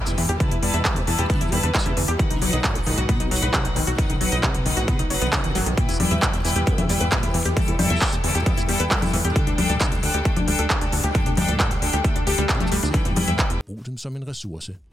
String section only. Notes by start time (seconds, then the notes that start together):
Already playing: G3 E4 B4 G5
0.40 G3 E4 B4 A5
0.63 G3 E4 B4 A5
0.85 G3 E4 B4 A5
1.08 G3 E4 B4 A5
1.30 G3 E4 B4 A5
1.52 G3 E4 B4 A5
1.75 G3 E4 B4 A5
2.20 F#3 D#4 B4 F#5
2.42 F#3 D#4 B4 F#5
2.64 F#3 D#4 B4 F#5
2.87 F#3 D#4 B4 F#5
3.09 F#3 D#4 B4 F#5
3.31 F#3 D#4 B4 F#5
3.54 F#3 D#4 B4 F#5
3.98 F#3 D#4 B4 F#5
4.21 F#3 D#4 B4 F#5
4.43 F#3 D#4 B4 F#5
4.66 F#3 D#4 B4 F#5
4.88 F#3 D#4 B4 F#5
5.10 F#3 D#4 B4 F#5
5.33 F#3 D#4 B4 F#5
5.77 G3 E4 B4 G5
6.00 G3 E4 B4 G5
6.22 G3 E4 B4 G5
6.45 G3 E4 B4 G5
6.67 G3 E4 B4 G5
6.89 G3 E4 B4 G5
7.12 G3 E4 B4 G5
7.57 G3 E4 A4 G5
7.79 G3 E4 A4 G5
8.02 G3 E4 A4 G5
8.24 G3 E4 A4 G5
8.46 G3 E4 A4 G5
8.69 G3 E4 A4 G5
8.91 G3 E4 A4 G5
9.36 G3 D4 A4 G5
9.58 G3 D4 A4 G5
9.80 G3 D4 A4 G5
10.03 G3 D4 A4 G5
10.25 G3 D4 A4 G5
10.48 G3 D4 A4 G5
10.70 G3 D4 A4 G5
11.15 G3 D4 A4 G5
11.37 G3 D4 A4 G5
11.60 G3 D4 A4 G5
11.82 G3 D4 A4 G5
12.04 G3 D4 A4 G5
12.27 G3 D4 A4 G5
12.49 G3 D4 A4 G5
12.94 G3 E4 B4 G5
13.16 G3 E4 B4 G5
13.39 G3 E4 B4 G5